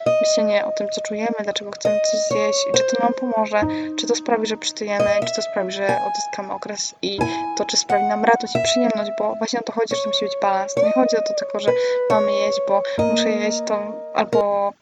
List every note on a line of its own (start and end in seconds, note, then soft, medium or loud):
0.06 1.80 D#5 medium
1.85 2.30 D#5 medium
2.31 2.75 C#5 medium
2.74 5.03 C5 medium
3.62 5.02 D#4 medium
5.00 5.21 D#5 medium
5.22 5.88 E5 medium
5.89 7.20 G#5 medium
7.18 8.59 E4 soft
7.18 7.83 G#5 medium
7.90 8.55 F#5 medium
8.55 9.39 E5 medium
9.91 10.76 C#5 medium
10.77 11.42 D#5 medium
11.42 11.68 C#5 medium
11.68 12.08 B4 medium
12.10 12.94 C#5 medium
12.98 14.37 A#3 medium
12.98 14.28 D#5 medium
14.33 14.41 A#4 medium